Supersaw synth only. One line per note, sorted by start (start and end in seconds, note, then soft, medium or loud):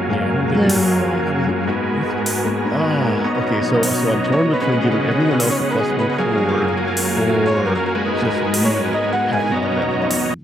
0.00 1.65 F#3 medium
0.00 1.65 F#4 medium
0.00 1.65 A#4 medium
0.00 1.65 F5 medium
0.00 1.65 G#5 medium
1.67 3.22 G#3 medium
1.67 3.22 F#4 medium
1.67 3.22 A#4 medium
1.67 3.22 B4 medium
1.67 3.22 G#5 medium
3.24 4.59 B3 medium
3.24 4.59 F#4 medium
3.24 4.59 C#5 medium
3.24 4.59 D#5 medium
3.24 4.59 A#5 medium
4.61 6.16 C#4 medium
4.61 6.16 G#4 medium
4.61 6.16 B4 medium
4.61 6.16 D#5 medium
4.61 6.16 F#5 medium
6.18 7.93 F#3 medium
6.18 7.93 F#4 medium
6.18 7.93 A#4 medium
6.18 7.93 F5 medium
6.18 7.93 G#5 medium
7.95 9.50 G#3 medium
7.95 9.50 F#4 medium
7.95 9.50 A#4 medium
7.95 9.50 B4 medium
7.95 9.50 G#5 medium
9.52 10.34 B3 medium
9.52 10.34 F#4 medium
9.52 10.34 C#5 medium
9.52 10.34 D#5 medium
9.52 10.34 A#5 medium